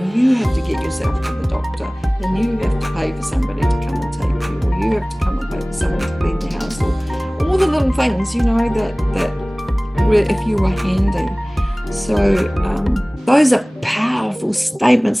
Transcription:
Already playing: D#3 G3 F4 A4 A#4 C5, reverse cymbal
0.42 C2 D#3 G3 C4 G4 C6, kick, closed hi-hat, crash, impact
0.48 C5
0.64 closed hi-hat
0.71 D#3 C4 A#5, closed hi-hat
0.75 G4 C5, closed hi-hat
0.84 D#2 C6, closed hi-hat
1.04 C2 D6, kick, closed hi-hat
1.11 D#3 C4 G4
1.17 C5
1.24 D#6, clap, closed hi-hat
1.34 D2
1.44 C2, kick, closed hi-hat
1.54 C6
1.64 A#5, closed hi-hat
1.74 cross-stick
1.84 C6
2.04 G1 D3 A#3 G5, kick, closed hi-hat
2.23 A#5, closed hi-hat
2.30 D3 A#3 G4
2.36 A#4
2.43 closed hi-hat
2.61 G1 D3 A#3 G4 C6, kick, closed hi-hat
2.67 D3 A#4
2.72 A#3 G4 A#4
2.83 D6, clap, closed hi-hat
3.00 D3 A#3 G4
3.06 A#4
3.23 D6, closed hi-hat
3.33 G1, kick, cross-stick
3.42 C6, closed hi-hat
3.59 A#1 D3 F3 A#3 F4 A#5, kick, closed hi-hat
3.65 A#4
3.82 closed hi-hat
3.89 D3 A#3 A5, closed hi-hat
3.94 F4 A#4, closed hi-hat
4.02 A#5, closed hi-hat
4.22 A#1 C6, kick, closed hi-hat
4.29 D3 A#3 F4
4.35 A#4
4.42 D6, clap, closed hi-hat
4.62 A#1, kick, closed hi-hat
4.72 A#5
4.82 A5, closed hi-hat
4.92 cross-stick
5.02 A#5
5.21 D#1 D#3 G3 D#6, kick, closed hi-hat
5.41 F6, closed hi-hat
5.48 D#3 G3 F4, closed hi-hat
5.54 A#4
5.61 closed hi-hat
5.78 D#1 D#3 G3 F4 G6, kick, closed hi-hat
5.84 A#4
5.88 D#3 G3 F4
5.94 C5
6.01 D#2 F6, clap, closed hi-hat
6.18 D#1 D#3 G3 F4 D#6, kick
6.24 A4
6.41 snare, closed hi-hat
6.51 snare
6.60 D1 F6, snare, closed hi-hat
6.71 snare
6.77 C2 D#3 C4 G4 C6, kick, crash
6.83 C5
7.00 closed hi-hat
7.07 D#3 C4 A#5, closed hi-hat
7.11 G4 C5, closed hi-hat
7.20 D#2 C6, closed hi-hat
7.40 C2 D6, kick, closed hi-hat
7.47 D#3 C4 G4
7.52 C5
7.60 D#6, clap, closed hi-hat
7.70 D2
7.80 C2, kick, closed hi-hat
7.90 C6
8.00 A#5, closed hi-hat
8.10 cross-stick
8.20 C6
8.39 G1 D3 A#3 G5, kick, closed hi-hat
8.59 A#5, closed hi-hat
8.66 D3 A#3 G4
8.72 A#4
8.79 closed hi-hat
8.97 G1 D3 A#3 G4 C6, kick, closed hi-hat
9.02 D3 A#4
9.08 A#3 G4 A#4
9.19 D6, clap, closed hi-hat
9.36 D3 A#3 G4
9.42 A#4
9.58 D6, closed hi-hat
9.68 G1, kick, cross-stick
9.78 C6, closed hi-hat
9.95 A#1 D3 F3 A#3 F4 A#5, kick, closed hi-hat
10.00 A#4
10.18 closed hi-hat
10.25 D3 A#3 A5, closed hi-hat
10.29 F4 A#4, closed hi-hat
10.38 A#5, closed hi-hat
10.58 A#1 C6, kick, closed hi-hat
10.65 D3 A#3 F4
10.71 A#4
10.78 D6, clap, closed hi-hat
10.98 A#1, kick, closed hi-hat
11.08 A#5
11.17 A5, closed hi-hat
11.27 cross-stick
11.38 A#5
11.57 D#1 D#3 G3 D#6, kick, closed hi-hat
11.77 F6, closed hi-hat
11.84 D#3 G3 F4, closed hi-hat
11.90 A#4
11.97 closed hi-hat
12.13 D#1 D#3 G3 F4 G6, kick, closed hi-hat
12.19 A#4
12.24 D#3 G3 F4
12.30 C5
12.37 D#2 F6, clap, closed hi-hat
12.54 D#1 D#3 G3 F4 D#6, kick
12.59 A4
12.76 D1, closed hi-hat
12.86 D#1, kick, cross-stick
12.96 F6, closed hi-hat
13.06 A#1
13.14 D#3 G3 C4 G4 C5, downlifter
13.19 C5
13.46 A#4
13.56 C5
13.72 D#3 C4 G4 D5
13.78 C5
13.96 D#5
14.13 D#3 C4 G4
14.19 C5
14.26 C5
14.35 A#4
14.55 C5
14.72 D3 A#3 G4

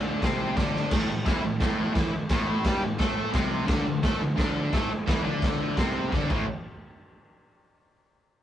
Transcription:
Already playing: D2 D3 D4
0.22 C2 C3 C4, kick, snare, crash
0.56 D2 D3 D4, kick, snare, crash
0.76 snare
0.91 A1 A2 A3, kick, snare, crash
1.10 A1 A2
1.25 E2 E3 E4, kick, snare, crash
1.43 A1 A2
1.60 A1 A2 A3, kick, snare, crash
1.93 E2 E3 E4, kick, snare, crash
2.13 muted distorted electric guitar stroke, muted picked electric bass stroke
2.29 A1 A2 A3, kick, snare, crash
2.64 G2 G3 G4, kick, snare, crash
2.82 A1 A2
2.99 A2 A3 A4, kick, snare, crash
3.32 C2 C3 C4, kick, snare, crash
3.66 D2 D3 D4, kick, snare, crash
3.86 D2 D3
4.03 A2 A3 A4, kick, snare, crash
4.20 D2 D3
4.36 D2 D3 D4, kick, snare, crash
4.73 A2 A3 A4, kick, snare, crash
4.90 muted distorted electric guitar stroke, muted picked electric bass stroke
5.07 E2 E3 E4, kick, snare, crash
5.23 D2 D3 D4
5.42 kick, snare, crash
5.77 C2 C3 C4, kick, snare, crash
6.11 D2 D3 D4, kick, snare
6.29 A1 A2 E3 A3, kick, crash

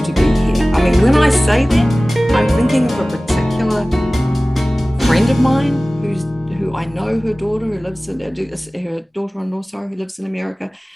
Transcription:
Already playing: F2
0.16 F1 F3 A3 D#4 F#4, kick, cross-stick, closed hi-hat
0.35 closed hi-hat
0.55 closed hi-hat
0.60 D#4
0.74 A3 D#4 F#4, kick, closed hi-hat
0.78 F4
0.93 C2 C3, kick, cross-stick, closed hi-hat
0.99 F#4
1.13 A4, closed hi-hat
1.33 A3 D#4 F#4, cross-stick, closed hi-hat
1.52 closed hi-hat
1.69 A#1 A#2 D#3 G#3 C#4, kick, closed hi-hat
1.90 closed hi-hat
2.09 cross-stick, closed hi-hat
2.16 A#4
2.29 D#3 G#3 C#4, kick, closed hi-hat
2.34 C5
2.48 F2, kick, closed hi-hat
2.54 C#5
2.69 D#5, cross-stick, closed hi-hat
2.89 D#3 G#3 C#4, closed hi-hat
3.09 closed hi-hat
3.28 F1 F3 A3 D#4 F#4, kick, cross-stick, closed hi-hat
3.51 closed hi-hat
3.70 closed hi-hat
3.91 A3 D#4 F#4, kick, closed hi-hat
4.13 C2 C3, kick, cross-stick, closed hi-hat
4.35 closed hi-hat
4.55 A3 D#4 F#4, cross-stick, closed hi-hat
4.78 kick, closed hi-hat
4.99 A#1 A#2 D#3, snare, open hi-hat
5.04 G#3 C#4

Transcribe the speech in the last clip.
to be here. I mean when i say that i'm thinking of a particular mm. friend of mine who's who I know her daughter who lives in her daughter-in-law, sorry, who lives in America,